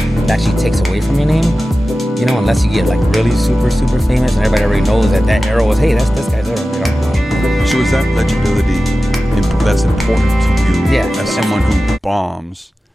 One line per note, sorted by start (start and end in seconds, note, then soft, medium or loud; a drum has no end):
0.00 0.25 E1 medium
0.00 11.98 C3 medium
0.00 11.98 G3 medium
0.00 0.53 C4 medium
0.00 0.53 D4 medium
0.00 7.13 D4 medium
0.00 0.54 G4 medium
0.00 0.55 B4 medium
0.00 11.98 B4 medium
0.00 cabasa medium
0.17 low conga medium
0.17 cabasa soft
0.28 1.39 A1 loud
0.28 open hi-hat medium
0.28 cabasa soft
0.45 open hi-hat soft
0.45 low conga medium
0.55 0.79 C4 medium
0.55 0.79 D4 medium
0.55 0.84 E4 medium
0.55 0.80 G4 medium
0.55 0.80 B4 medium
0.55 cabasa medium
0.74 kick loud
0.74 low conga medium
0.74 cabasa soft
0.85 1.00 G3 medium
0.85 finger snap medium
0.85 open hi-hat medium
0.85 cabasa soft
1.01 1.08 E4 medium
1.01 open hi-hat soft
1.14 cabasa medium
1.30 1.41 E3 loud
1.30 cabasa soft
1.42 1.56 A1 medium
1.42 1.57 A3 medium
1.42 open hi-hat medium
1.42 cabasa soft
1.58 1.70 A3 medium
1.58 open hi-hat soft
1.71 kick loud
1.71 cabasa medium
1.85 2.81 C4 medium
1.85 2.82 D4 medium
1.85 2.82 G4 medium
1.85 open hi-hat soft
1.85 cabasa soft
1.90 2.83 B4 medium
2.00 open hi-hat medium
2.00 cabasa soft
2.17 open hi-hat soft
2.27 2.55 E4 medium
2.27 finger snap medium
2.27 cabasa medium
2.45 2.54 C2 loud
2.45 cabasa soft
2.56 3.68 A1 loud
2.56 2.72 G3 medium
2.56 kick loud
2.56 open hi-hat medium
2.56 cabasa soft
2.73 2.80 E4 medium
2.73 open hi-hat soft
2.73 low conga medium
2.83 5.10 C4 loud
2.83 5.10 D4 medium
2.83 5.11 G4 medium
2.83 5.12 B4 loud
2.83 cabasa medium
3.02 3.12 E3 medium
3.02 kick loud
3.02 low conga medium
3.02 cabasa soft
3.14 3.29 A3 medium
3.14 finger snap medium
3.14 open hi-hat medium
3.14 cabasa soft
3.30 3.41 A3 loud
3.30 open hi-hat soft
3.43 cabasa medium
3.60 cabasa soft
3.70 3.95 E1 loud
3.70 open hi-hat medium
3.70 cabasa soft
3.88 open hi-hat soft
3.99 4.82 E1 medium
3.99 4.26 E4 medium
3.99 kick loud
3.99 cabasa medium
4.16 open hi-hat soft
4.16 cabasa soft
4.27 4.43 G3 medium
4.27 open hi-hat medium
4.27 cabasa soft
4.44 4.51 E4 medium
4.44 open hi-hat soft
4.57 finger snap medium
4.57 cabasa medium
4.73 4.83 E3 medium
4.73 low conga medium
4.73 cabasa soft
4.84 5.96 A1 loud
4.84 5.00 A3 medium
4.84 open hi-hat medium
4.84 cabasa soft
5.01 5.13 A3 loud
5.01 open hi-hat soft
5.01 low conga medium
5.12 5.36 C4 medium
5.12 5.36 D4 medium
5.12 5.37 G4 medium
5.12 5.37 B4 medium
5.12 cabasa medium
5.31 kick loud
5.31 low conga medium
5.31 cabasa soft
5.43 finger snap medium
5.43 open hi-hat medium
5.43 cabasa soft
5.60 open hi-hat soft
5.70 5.98 E4 medium
5.70 cabasa medium
5.89 cabasa soft
5.99 6.13 A1 medium
5.99 6.14 G3 medium
5.99 open hi-hat medium
5.99 cabasa soft
6.16 6.23 E4 medium
6.16 open hi-hat soft
6.28 kick loud
6.28 cabasa medium
6.45 6.51 B3 medium
6.45 open hi-hat soft
6.45 cabasa soft
6.56 6.72 C4 medium
6.56 open hi-hat medium
6.56 cabasa soft
6.73 6.84 C4 medium
6.73 open hi-hat soft
6.85 7.10 D2 medium
6.85 finger snap medium
6.85 cabasa medium
7.02 7.12 G4 medium
7.02 open hi-hat soft
7.02 cabasa soft
7.13 8.25 A1 loud
7.13 8.24 D4 loud
7.13 11.98 G4 medium
7.13 kick loud
7.13 open hi-hat medium
7.13 cabasa soft
7.31 open hi-hat soft
7.31 darbuka tek medium
7.31 low conga medium
7.40 9.67 C4 medium
7.40 9.68 D4 medium
7.40 7.69 E4 medium
7.40 9.68 G4 medium
7.40 cabasa medium
7.44 9.69 B4 loud
7.59 kick loud
7.59 darbuka ka soft
7.59 low conga medium
7.59 cabasa soft
7.71 7.86 G3 medium
7.71 finger snap medium
7.71 open hi-hat medium
7.71 cabasa soft
7.87 7.94 E4 medium
7.87 open hi-hat soft
7.87 darbuka dum medium
8.00 darbuka ka medium
8.00 cabasa medium
8.16 8.27 E3 loud
8.16 darbuka tek medium
8.16 darbuka dum medium
8.16 cabasa soft
8.27 8.53 E1 loud
8.27 8.43 A3 medium
8.27 8.60 C4 medium
8.27 open hi-hat medium
8.27 cabasa soft
8.45 8.56 A3 loud
8.45 open hi-hat soft
8.45 darbuka tek medium
8.57 9.39 E1 medium
8.57 9.14 D4 loud
8.57 kick loud
8.57 cabasa medium
8.74 open hi-hat soft
8.74 cabasa soft
8.86 open hi-hat medium
8.86 darbuka ka soft
8.86 cabasa soft
9.03 open hi-hat soft
9.13 9.41 E4 medium
9.13 finger snap medium
9.13 darbuka tek medium
9.13 cabasa medium
9.31 low conga medium
9.31 cabasa soft
9.42 10.54 A1 loud
9.42 9.58 G3 medium
9.42 open hi-hat medium
9.42 cabasa soft
9.60 9.66 E4 medium
9.60 open hi-hat soft
9.60 darbuka tek medium
9.60 low conga medium
9.70 9.94 C4 medium
9.70 9.94 D4 medium
9.70 9.94 G4 medium
9.70 9.95 B4 medium
9.70 cabasa medium
9.88 9.98 E3 medium
9.88 kick loud
9.88 darbuka ka medium
9.88 low conga medium
9.88 cabasa soft
9.99 10.15 A3 medium
9.99 10.58 C4 loud
9.99 finger snap medium
9.99 open hi-hat medium
9.99 cabasa soft
10.17 10.27 A3 loud
10.17 open hi-hat soft
10.17 darbuka dum medium
10.28 darbuka ka medium
10.28 cabasa medium
10.45 darbuka tek medium
10.45 darbuka dum medium
10.45 cabasa soft
10.57 10.71 A1 loud
10.57 10.84 D4 loud
10.57 open hi-hat medium
10.57 cabasa soft
10.74 open hi-hat soft
10.85 11.06 E4 loud
10.85 11.12 E4 medium
10.85 kick loud
10.85 darbuka tek medium
10.85 cabasa medium
11.00 11.96 C4 medium
11.00 11.96 D4 medium
11.00 11.97 G4 medium
11.00 11.98 B4 medium
11.00 open hi-hat soft
11.00 cabasa soft
11.08 11.16 D4 medium
11.14 11.29 G3 medium
11.14 11.73 C4 loud
11.14 open hi-hat medium
11.14 cabasa soft
11.30 11.37 E4 medium
11.30 open hi-hat soft
11.43 finger snap medium
11.43 cabasa medium
11.59 11.69 C2 loud
11.59 11.70 E3 medium
11.59 darbuka ka medium
11.59 cabasa soft
11.71 11.98 A1 loud
11.71 11.86 A3 medium
11.71 11.98 D4 loud
11.71 kick loud
11.71 open hi-hat medium
11.71 cabasa soft
11.87 11.98 A3 loud
11.87 open hi-hat soft
11.87 darbuka tek medium
11.87 low conga medium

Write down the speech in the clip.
it actually takes away from your name. You know, unless you get like really super super famous and everybody already knows that that arrow is hey, that's this guy's arrow. You know, but So is that legibility imp- that's important to you Yeah, as someone who bombs,